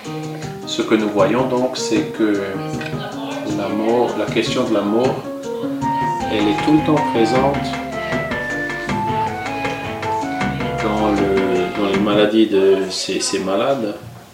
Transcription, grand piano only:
X:1
M:4/4
L:1/8
Q:1/4=156
K:Dblyd
V:1 name="Grand piano"
[E,E]2 [G,G] [Ee]2 [A,A]2 [Ee]- | [Ee] [B,B]2 [Ee] [A,A] [E,E]2 [A,A] | [D,D]2 [F,F] [Dd]2 [A,A]2 [Dd]- | [Dd] [A,A]2 [Dd] [B,B] [D,D]2 [F,F] |
[C,Cc] [E,EF]2 [C,Cc] [C,Cc] [E,EF]2 [C,Cc]- | [C,Cc] [F,F=A]2 [_C,_C_c] [=D,=DF] [D,DF]2 [=A,,=A,A] | [=A,,=A,=A] [^C,^C=E]2 [A,,A,A] [A,,A,A] [C,CE]2 [=B,,=B,=B]- | [=B,,=B,=B] [F,FA]2 [_C,_C_c] [F,FA] [F,FA]2 [=C,=C=c] |]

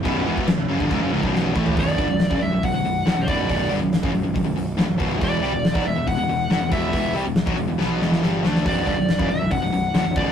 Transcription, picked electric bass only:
X:1
M:4/4
L:1/16
Q:1/4=140
K:Bm
V:1 name="Picked electric bass" clef=bass
B,,,,2 E,,,2 B,,,, B,,,, F,,, G,,, C,,, F,,, C,,, B,,,,3 A,,,2 | B,,,,2 G,,, B,,,,2 F,,, B,,,, B,,,, B,,,, B,,,, B,,,,2 D,,, B,,,, B,,,,2 | B,,,,2 G,,, B,,,,2 F,,, B,,,, B,,,, B,,,, B,,,, B,,,,2 D,,, B,,,, B,,,,2 | E,,,2 =C,, E,,,2 B,,, E,,, E,,, E,,, E,,, E,,,2 G,,, E,,, E,,,2 |
E,,,2 =C,, E,,,2 B,,, E,,, E,,, B,,,2 E,,,2 G,,,2 D,,2 | B,,,,2 G,,, B,,,,2 F,,, B,,,, B,,,, B,,,, B,,,, B,,,,2 D,,, B,,,, B,,,,2 |]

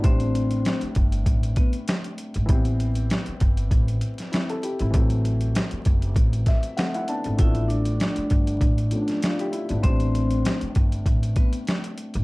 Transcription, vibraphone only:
X:1
M:4/4
L:1/16
Q:"Swing 16ths" 1/4=98
K:C
V:1 name="Vibraphone"
[Cc]4- [Cc] z4 z [B,B] z4 z | z16 | z16 | [Ee]2 [Dd]12- [Dd]2 |
[Cc]4- [Cc] z4 z [B,B] z4 z |]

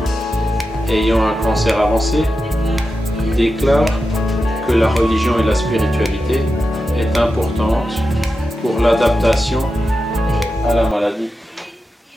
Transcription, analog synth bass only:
X:1
M:4/4
L:1/16
Q:1/4=110
K:A
V:1 name="Analog synth bass" clef=bass
z2 A,,,3 A,,,2 A,,, z2 A,,,3 A,,,3 | z2 A,,,3 A,,,2 A,,, z2 A,,,3 A,,,3 | z2 D,,3 D,,2 D,, z2 D,,3 D,,3 | z2 D,,3 D,,2 D,, z2 D,,3 D,, z2 |
z2 A,,,3 A,,,2 A,,, z2 A,,,3 A,,,3 |]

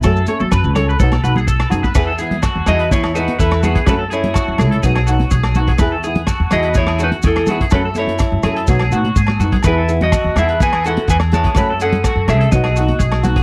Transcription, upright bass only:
X:1
M:4/4
L:1/16
Q:1/4=125
K:E
V:1 name="Upright bass" clef=bass
F,,2 z F, F,, C,,3 B,,,2 B,,,4 F,,2 | E,,4- E,, E,, E,,6 E,,4 | F,,4- F,, F,, C,,2 B,,,4 B,,,4 | E,,4- E,, E,, E,,6 E,,4 |
F,,4- F,, F,, F,,2 B,,,2 A,,2 G,,2 F,,2 | E,,4- E,, E,, E,,6 E,,4 | F,,4- F,, F,, =C,,2 B,,,4 B,,,4 |]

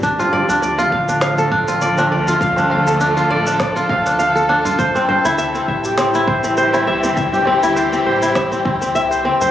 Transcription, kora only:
X:1
M:4/4
L:1/16
Q:"Swing 16ths" 1/4=101
K:Dm
V:1 name="Kora"
D F d D d F f D f A D F d D d F | f D f A D F d D d F f D f A D F | c C c E e C e G C E c C c E e C | e G C E c C c E e C C C e c C c |]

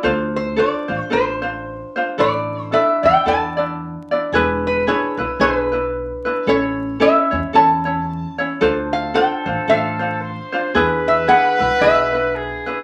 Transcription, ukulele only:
X:1
M:4/4
L:1/8
Q:"Swing" 1/4=112
K:Dm
V:1 name="Ukulele"
[DFAc]2 [DFAc] [DFc] [DFAc] [DFc]2 [DFc] | [DEAd]2 [DEAd] [DEd] [DEAd] [DEd]2 [DEd] | [DE^G=B]2 [DEGB] [DEB] [DEGB] [DEB]2 [DEB] | [^CEA^c]2 [CEAc] [CEc] [CEAc] [CEc]2 [CEc] |
[DFAc]2 [DFAc] [DFc] [DFAc] [DFc]2 [DFc] | [DE^G=B]2 [DEGB] [DEB] [DEGB] [DEB]2 [DEB] |]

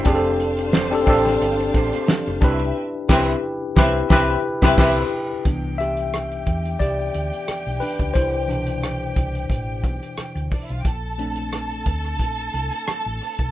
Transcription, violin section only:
X:1
M:4/4
L:1/16
Q:"Swing 16ths" 1/4=89
K:C
V:1 name="Violin section"
[Dcf]12- [Dcf]2 [CBe]2 | z2 [CBe]2 z2 [CBe]2 [CBe]2 z [CBe] [CBe]2 z2 | [Gg]16- | [Gg]12- [Gg]3/2 z/2 [Dd]/2 [Ee]/2 [Ff]/2 [Gg]/2 |
[Aa]16 |]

